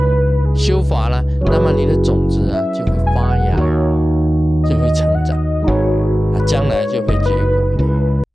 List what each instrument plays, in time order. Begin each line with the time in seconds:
Already playing: fretless electric bass C#2, tine electric piano C#3 G#3 D#4 E4 B4, soft synth lead B4
0.45 soft synth lead G#4
1.41 tine electric piano F#3 C#4 F#4
1.46 fretless electric bass F#1, tine electric piano E4 G#4
1.50 tine electric piano B4
2.52 soft synth lead E5, muted fretless electric bass stroke
2.87 fretless electric bass E1
3.06 soft synth lead G#5
3.23 soft synth lead F#5
3.52 tine electric piano D#3 D#4
3.57 fretless electric bass D#2, tine electric piano F#4 A#4, soft synth lead C#5
3.61 tine electric piano C#5
4.63 soft synth lead D#5
5.15 soft synth lead F#5
5.32 soft synth lead D#5
5.62 tine electric piano G#3 D#4
5.66 fretless electric bass G#1, tine electric piano F#4 G#4 B4, soft synth lead C#5
5.72 tine electric piano C#5
6.39 soft synth lead B4
6.56 soft synth lead C#5
6.73 muted fretless electric bass stroke
7.08 fretless electric bass F#1, soft synth lead D#5
7.26 soft synth lead B4
7.73 tine electric piano C#3 G#3
7.77 fretless electric bass C#2, tine electric piano C#4 E4, soft synth lead B4
7.82 tine electric piano A#4
7.89 tine electric piano B4